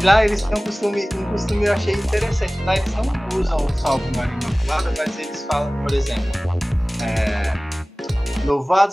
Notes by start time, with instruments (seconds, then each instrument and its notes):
Already playing: lead electric guitar D#5
0.00 closed hi-hat
0.11 wobble bass F1, kick
0.28 closed hi-hat
0.39 tonewheel organ C4 D#4 F4 A#4, tambourine
0.56 closed hi-hat
0.66 snare
0.83 closed hi-hat
0.93 cross-stick
1.11 slap bass A#1, closed hi-hat
1.48 wobble bass F2, tonewheel organ C4 D#4 F4 A#4, lead electric guitar C5, kick, tambourine
1.66 closed hi-hat
1.77 snare
1.93 slap bass C2, closed hi-hat
1.96 closed hi-hat
1.99 closed hi-hat
2.02 wobble bass C2, closed hi-hat
2.04 closed hi-hat
2.08 closed hi-hat
2.13 closed hi-hat
2.17 slap bass F1, lead electric guitar F5, closed hi-hat
2.21 closed hi-hat
2.31 kick
2.48 closed hi-hat
2.58 tonewheel organ C4 D#4 F4 A#4, lead electric guitar C5
2.76 wobble bass A#1, kick, closed hi-hat
2.86 snare
3.03 closed hi-hat
3.14 slap bass A#1
3.31 closed hi-hat
3.41 wobble bass F1
3.58 tonewheel organ C4 D#4 F4 A#4, closed hi-hat
3.69 slap bass D#1, tonewheel organ C4 D#4 F4 A#4, kick, tambourine
3.78 tambourine
3.86 lead electric guitar A#4, closed hi-hat, tambourine
3.91 tambourine
3.96 lead electric guitar A#4, snare
4.13 tonewheel organ C4 D#4 F4 A#4, snare, closed hi-hat
4.24 slap bass F1
4.41 closed hi-hat
4.48 wobble bass A#1, kick, snare, crash
4.69 closed hi-hat
4.79 tonewheel organ C#4 F4 G#4 A#4, tambourine
4.96 closed hi-hat
5.06 snare
5.23 closed hi-hat
5.34 cross-stick
5.51 slap bass C#2, closed hi-hat
5.89 wobble bass A#1, tonewheel organ C#4 F4 G#4 A#4, lead electric guitar C#5, kick, tambourine
6.06 closed hi-hat
6.17 snare
6.34 slap bass F2, closed hi-hat
6.44 wobble bass F2
6.61 slap bass A#1, closed hi-hat
6.72 kick
6.89 closed hi-hat
6.94 closed hi-hat
6.99 tonewheel organ C#4 F4 G#4 A#4, closed hi-hat, tambourine
7.08 closed hi-hat
7.16 wobble bass C#2, kick, closed hi-hat
7.27 snare
7.44 closed hi-hat
7.54 slap bass D#2
7.72 closed hi-hat
7.99 tonewheel organ C#4 F4 G#4 A#4, cross-stick
8.09 wobble bass A#1, tonewheel organ C#4 F4 G#4 A#4, lead electric guitar A#4, kick, tambourine
8.26 lead electric guitar A#4, closed hi-hat
8.33 lead electric guitar D#5, snare, closed hi-hat